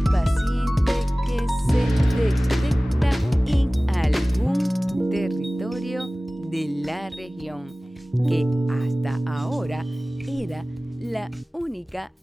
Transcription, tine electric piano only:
\new Staff \with { instrumentName = "Tine electric piano" } { \time 4/4 \key b \minor \tempo 4 = 147 <fis ais cis' e'>1 | <b, b d' a'>1~ | <b, b d' a'>1 | <fis cis' e' ais'>1~ |
<fis cis' e' ais'>1 | <b, b d' a'>1~ | <b, b d' a'>1 | }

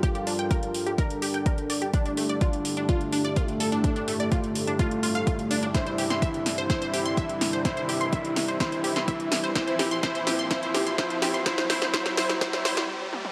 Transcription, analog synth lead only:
\new Staff \with { instrumentName = "Analog synth lead" } { \time 4/4 \key c \mixolydian \tempo 4 = 126 f'2 d'2 | d'2. a4~ | a2 a2 | e'2 e'2 |
e'2 e'2 | e'4 e'4 e'4 e'4 | e'8 e'8 e'8 e'8 e'8 e'8 r4 | }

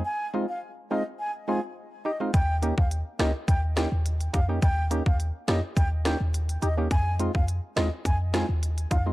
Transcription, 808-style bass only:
\new Staff \with { instrumentName = "808-style bass" } { \clef bass \time 4/4 \key f \minor \tempo 4 = 105 r1 | ees,8. ees,8 r16 des,16 r16 ees,8. ees,8. f,8 | ees,8. ees,8 r16 f,16 r16 ees,8. ees,8. ees,8 | f,8. f,8 r16 ees,16 r16 f,8. ees,8. f,8 | }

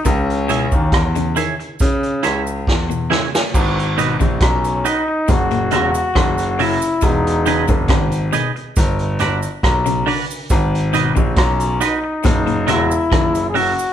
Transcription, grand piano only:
\new Staff \with { instrumentName = "Grand piano" } { \clef bass \time 4/4 \key gis \minor \tempo 4 = 69 cis,8. dis,16 e,8 r8 cis8 cis,8 e,8 r8 | gis,,8. ais,,16 b,,8 r8 fis,,8 e,,16 r16 fis,,8. r16 | e,,8. fis,,16 gis,,8 r8 g,,8 g,,16 r16 b,,8 r8 | gis,,8. ais,,16 b,,8 r8 fis,,8 e,,16 r16 fis,,8. r16 | }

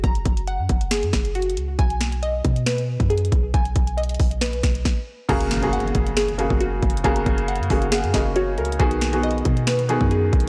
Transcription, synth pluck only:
\new Staff \with { instrumentName = "Synth pluck" } { \time 4/4 \key fis \major \tempo 4 = 137 <fis' gis' fis'' ais''>4 fis''4 gis'4 fis'4 | gis''4 dis''4 b'4 gis'4 | gis''4 dis''4 b'2 | ais''4 fis''4 gis'4 fis'4 |
ais''4 fis''4 gis'4 fis'4 | gis''4 dis''4 b'4 gis'4 | }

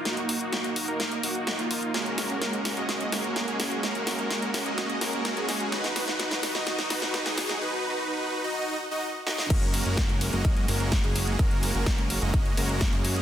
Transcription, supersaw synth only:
\new Staff \with { instrumentName = "Supersaw synth" } { \time 4/4 \key fis \major \tempo 4 = 127 <ais dis' fis'>8. <ais dis' fis'>4 <ais dis' ais'>8. <ais dis' fis'>8. <ais dis' eis'>8. | <gis ais cis' fis' ais'>8. <gis ais cis' fis' ais'>4 <gis ais cis' fis' dis''>8. <gis ais cis' fis' ais'>8. <gis ais cis' fis' gis'>8. | <gis ais cis' fis' ais'>8. <gis ais cis' fis' ais'>4 <gis ais cis' fis' dis''>8. <gis ais cis' fis' ais'>8. <gis ais cis' fis' gis'>8. | <dis' fis' b'>8. <dis' fis' b'>4 <dis' fis' dis''>8. <dis' fis' b'>8. <dis' fis' gis'>8. |
<dis' fis' b'>8. <dis' fis' b'>4 <dis' fis' dis''>8. r16 <dis' fis' dis''>16 r8 <dis' fis' dis''>8 | <gis ais cis' fis' ais'>8. <gis ais cis' fis' ais'>4 <gis ais cis' fis' dis''>8. <gis ais cis' fis' ais'>8. <gis ais cis' fis' gis'>8. | <gis ais cis' fis' ais'>8. <gis ais cis' fis' ais'>4 <gis ais cis' fis' dis''>8. <gis ais cis' fis' ais'>8. <gis ais cis' fis' gis'>8. | }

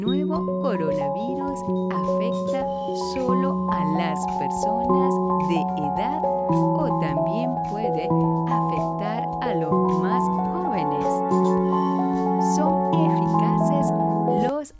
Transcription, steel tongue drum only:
<<
  \new Staff \with { instrumentName = "Steel tongue drum" } { \time 3/4 \key e \major \tempo 4 = 112 << { r8 bis''8. b''8 gis''8. b''8~ | b''16 r16 bis''8. r8 gis''8. b''8 | bis''8. bis''8. r16 gis''16 a''8 gis''8 | bis''16 b''8 bis''8. r16 gis''16 a''8 gis''8 |
b''16 a''8 bis''8. r16 fis''8. fis''8 | b''16 a''8 bis''8. r16 fis''8. fis''8 | bis''16 b''8 bis''8. r16 gis''8. gis''8 | bis''16 b''8 bis''8. r16 gis''16 a''8 gis''8 |
b''16 a''8 bis''8. r16 fis''8. fis''8 | } \\ { fis'8 r16 cis''8 r16 cis''8 r16 fis'8 r16 | fis'8 r16 cis''8 r16 cis''8 r16 fis'8 r16 | fis'8 r16 a''8 fis''8 r8. cis''8 | fis'8 r16 a''8 fis''8 r8. cis''8 |
e'8 r16 gis''8 e''8 r16 gis''8 b'8 | e'8 r16 gis''8 e''8 r16 gis''8 b'8 | fis'8 r16 a''8 fis''8 r16 a''8 cis''8 | fis'8 r16 a''8 fis''8 r8. cis''8 |
e'8 r16 gis''8 e''8 r16 gis''8 b'8 | } >> }
  \new Staff \with { instrumentName = "Steel tongue drum" } { \clef bass \time 3/4 \key e \major fis2. | fis2. | fis2. | fis2. |
e2. | e2. | fis2. | fis2. |
e2. | }
>>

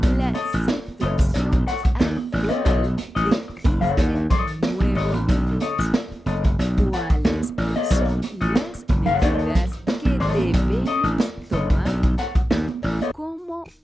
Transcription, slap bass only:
\new Staff \with { instrumentName = "Slap bass" } { \clef bass \time 4/4 \key b \mixolydian \tempo 4 = 91 b,,8 r16 a,,16 r8 fis,,8 b,,8 r8 dis,16 r16 a,,16 r16 | b,,8 r16 a,,16 r8 fis,,8 dis,8 r8. b,,16 gis,,16 a,,16 | b,,8 r16 a,,16 r8 fis,,8 b,,8 r8 dis,16 r16 a,,16 r16 | b,,8 r16 a,,16 r8 fis,,8 dis,8 r8. b,,16 gis,,16 a,,16 |
b,,8 r16 a,,16 r8 fis,,8 b,,8 r8 dis,16 r16 a,,16 r16 | }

